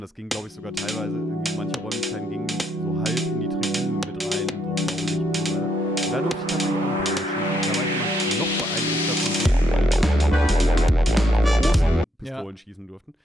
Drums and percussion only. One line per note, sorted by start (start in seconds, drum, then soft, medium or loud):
0.31 kick medium
0.31 closed hi-hat medium
0.77 closed hi-hat soft
0.88 closed hi-hat medium
1.46 closed hi-hat medium
1.74 kick medium
1.92 closed hi-hat soft
2.03 closed hi-hat medium
2.49 closed hi-hat soft
2.60 kick loud
2.60 closed hi-hat medium
3.06 closed hi-hat soft
3.17 closed hi-hat medium
3.63 closed hi-hat soft
3.74 closed hi-hat medium
4.03 kick medium
4.20 closed hi-hat soft
4.32 closed hi-hat medium
4.49 kick loud
4.77 closed hi-hat soft
4.88 kick loud
4.88 closed hi-hat medium
4.98 closed hi-hat soft
5.08 closed hi-hat soft
5.34 closed hi-hat soft
5.46 closed hi-hat medium
5.97 closed hi-hat soft
6.03 closed hi-hat medium
6.31 kick loud
6.49 closed hi-hat soft
6.60 closed hi-hat medium
7.06 closed hi-hat soft
7.17 kick loud
7.17 closed hi-hat medium
7.63 closed hi-hat soft
7.74 closed hi-hat medium
8.20 closed hi-hat soft
8.31 closed hi-hat medium
8.60 kick loud
8.77 closed hi-hat soft
9.17 closed hi-hat soft
9.20 closed hi-hat soft
9.23 closed hi-hat soft
9.26 closed hi-hat medium
9.26 closed hi-hat soft
9.32 closed hi-hat soft
9.34 closed hi-hat medium
9.40 closed hi-hat medium
9.45 kick loud
9.45 closed hi-hat medium
9.92 closed hi-hat medium
10.03 snare loud
10.03 closed hi-hat medium
10.20 closed hi-hat soft
10.49 closed hi-hat medium
10.60 closed hi-hat medium
10.77 cross-stick soft
10.77 closed hi-hat soft
10.88 kick loud
11.06 closed hi-hat medium
11.17 snare loud
11.17 closed hi-hat medium
11.63 closed hi-hat medium
11.74 kick loud
11.74 closed hi-hat medium